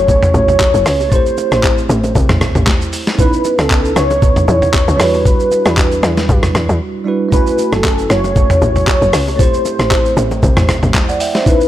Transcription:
Already playing: F#1 A3 C#4 E4 F#4 G#5
0.08 C#5, kick, low conga, shaker
0.23 mid tom, shaker
0.34 A1, low bongo, low conga, shaker
0.48 mid tom, shaker
0.60 kick, clap, high bongo, shaker
0.74 F#1, shaker
0.86 C#2, cross-stick, open hi-hat, shaker
1.00 high bongo, shaker
1.08 A3 C4 E4, kick, low conga, shaker
1.12 G4 C5
1.26 shaker
1.37 low bongo, shaker
1.52 A1, cross-stick, shaker
1.63 kick, clap, high bongo, shaker
1.78 shaker
1.89 A1, low bongo, shaker
2.04 low bongo, shaker
2.15 C2, kick, low conga, shaker
2.29 A1, cross-stick, mid tom, shaker
2.41 cross-stick, low bongo, low conga, shaker
2.55 A1, mid tom, shaker
2.67 kick, snare, clap, high bongo, shaker
2.81 shaker
2.93 open hi-hat, shaker
3.07 snare, high bongo, shaker
3.15 B3 C#4 D#4, kick, low conga, shaker
3.20 E4 B4
3.33 shaker
3.44 low bongo, shaker
3.59 C#2 A4, cross-stick, shaker
3.70 kick, clap, high bongo, shaker
3.85 shaker
3.96 C#2 C#5, cross-stick, low bongo, shaker
4.10 low bongo, shaker
4.22 C#5, kick, low conga, shaker
4.36 mid tom, shaker
4.48 E2, low bongo, low conga, shaker
4.62 mid tom, shaker
4.74 kick, clap, high bongo, shaker
4.88 C#2, shaker
4.96 E2 G3 D4 E4, cross-stick, open hi-hat, shaker
5.01 F#4 B4
5.14 high bongo, shaker
5.25 B4, kick, low conga, shaker
5.40 shaker
5.51 low bongo, shaker
5.65 E2, cross-stick, shaker
5.77 kick, clap, high bongo, shaker
5.91 shaker
6.03 E2, cross-stick, low bongo, shaker
6.17 snare, low bongo, shaker
6.29 G2, kick, low conga, shaker
6.43 cross-stick, mid tom, shaker
6.55 E2, cross-stick, low bongo, low conga, shaker
6.69 E2, shaker
7.05 G3 D4 E4 F#4 B4
7.29 A3 C#4 E4, kick, low conga, shaker
7.33 F#4 B4 G#5
7.47 shaker
7.58 low bongo, shaker
7.72 F#1 A4, cross-stick, shaker
7.84 kick, clap, high bongo, shaker
7.98 shaker
8.10 F#1 C#5, cross-stick, low bongo, shaker
8.24 low bongo, shaker
8.36 C#5, kick, low conga, shaker
8.50 mid tom, shaker
8.62 A1, low bongo, low conga, shaker
8.76 mid tom, shaker
8.87 kick, clap, high bongo, shaker
9.02 F#1, shaker
9.13 C#2, cross-stick, open hi-hat, shaker
9.28 high bongo, shaker
9.36 A3 C4 E4 C5, kick, low conga, shaker
9.41 G4 C5
9.54 shaker
9.65 low bongo, shaker
9.79 A1, cross-stick, shaker
9.91 kick, clap, high bongo, shaker
10.05 shaker
10.17 A1, low bongo, shaker
10.31 low bongo, shaker
10.43 C2, kick, low conga, shaker
10.57 A1, cross-stick, mid tom, shaker
10.69 cross-stick, low bongo, low conga, shaker
10.83 A1, mid tom, shaker
10.94 kick, snare, clap, high bongo, shaker
11.09 D5 F#5, shaker
11.20 E5 G5, open hi-hat, shaker
11.34 C5 E5, snare, high bongo, shaker
11.42 B3 C#4 D#4, kick, low conga, shaker
11.47 E4 B4
11.61 shaker

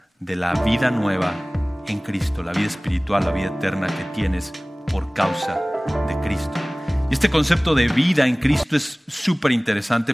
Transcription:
0.52 D3 A3, kick, closed hi-hat
0.56 E4 F4
0.61 D5
1.22 cross-stick, snare, closed hi-hat
1.55 kick
1.87 closed hi-hat
2.21 kick, closed hi-hat
2.54 cross-stick, snare, closed hi-hat
2.88 kick
3.17 D3 A3
3.21 E4 F4, kick, closed hi-hat
3.26 D5
3.88 cross-stick, snare, closed hi-hat
4.21 kick
4.54 closed hi-hat
4.88 kick, closed hi-hat
5.20 C5 A5, cross-stick, snare, closed hi-hat
5.42 B4 G5
5.56 A4 F5
5.74 G4 E5
5.85 D2 D3 A3, kick, closed hi-hat
5.90 E4 F4
5.95 D5
6.55 cross-stick, snare, closed hi-hat
6.88 C2, kick, closed hi-hat
7.22 closed hi-hat
7.55 kick, closed hi-hat
7.75 D2
7.88 cross-stick, snare, closed hi-hat
8.42 C2
8.50 D3 A3
8.55 D2 E4 F4, kick, closed hi-hat
8.60 D5

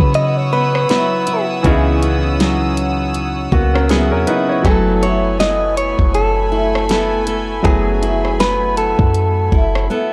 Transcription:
Already playing: C#3 E3 F#3 B3 C#4 D#4 E4 F#4 B4 C#5 F#5 D#6 E6
0.00 C#3
0.14 D#5, closed hi-hat
0.37 C#5
0.53 B3 B4
0.75 cross-stick
0.89 F#3 B3 E4 B4, snare, closed hi-hat
1.27 E4, closed hi-hat
1.63 C#2 C#3 E3 B3 C#4 D#4 E4, kick, closed hi-hat
1.68 G#4
2.03 B3, closed hi-hat
2.40 F#3, snare, closed hi-hat
2.77 closed hi-hat
3.14 closed hi-hat
3.52 C#2 A#3 B3 F#4, kick
3.74 C#4 A#4, cross-stick
3.89 F#3 B3 E4 G#4, snare, closed hi-hat
4.11 E2 C#4 A#4
4.27 D#4 E4 B4, closed hi-hat
4.49 E4 C#5
4.62 F#1 F#3 G#3 A3 B3 E4 A4 G#5 B5, kick, closed hi-hat
4.67 A3 G#5
5.02 E4 C#5, closed hi-hat
5.40 B3 D#5, snare, closed hi-hat
5.77 C#5, closed hi-hat
5.99 F#1, kick
6.14 A4, closed hi-hat
6.52 E4
6.75 cross-stick
6.89 B3 E4 A4, snare, closed hi-hat
7.27 A4, closed hi-hat
7.62 F#1 F#3 A3 B3 E4 G#4, kick, closed hi-hat
7.67 G#5
8.02 E4, closed hi-hat
8.25 cross-stick
8.40 B3 B4, snare, closed hi-hat
8.77 A4, closed hi-hat
8.99 F#2, kick
9.14 closed hi-hat
9.52 F#1 E4, kick
9.75 cross-stick
9.90 B3 E4 A4

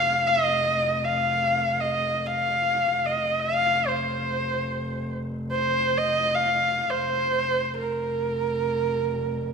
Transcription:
Already playing: F1 F5
0.27 D#5
1.05 F5
1.81 D#5
2.27 F5
2.95 F1
3.06 D#5
3.40 F5
3.87 C5
5.52 C5
5.98 D#5
6.35 F5
6.90 F1 C5
7.79 A#4

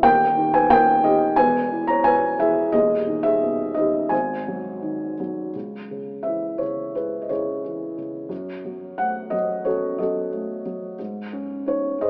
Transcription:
0.03 D#1 D#2 A#4 G5
0.36 D#3
0.54 B4 G#5
0.69 A#2 A#4 G5
1.03 D#3 G4 D#5
1.36 E1 E2 B4 G#5
1.70 E3
1.87 C#5 A#5
2.03 B2 B4 G#5
2.38 E3 G#4 E5
2.72 D#1 D#2 G#4 D#5
3.07 D#3
3.23 G#4 E5
3.42 B2
3.75 D#3 G4 D#5
4.09 G#1 G#2 C5 G#5
4.48 F#3
4.82 D#3
5.20 F#3
5.55 C#2
5.91 C#3
6.23 E3 E5
6.58 C#3 C#5
6.95 G#3 E4 G#4 B4
7.22 D#5
7.29 C#3 E4 G#4 C#5
7.64 E3
7.98 C#3
8.29 F#2
8.65 F#3
8.98 A3 F#5
9.30 F#3 D#5
9.65 C#4 F#4 A4 C#5
9.98 F#3 F#4 A4 D#5
10.32 A3
10.65 F#3
10.99 G#2
11.33 C#4
11.66 D#4 C#5
11.98 C#4 G#4 C5 D#5

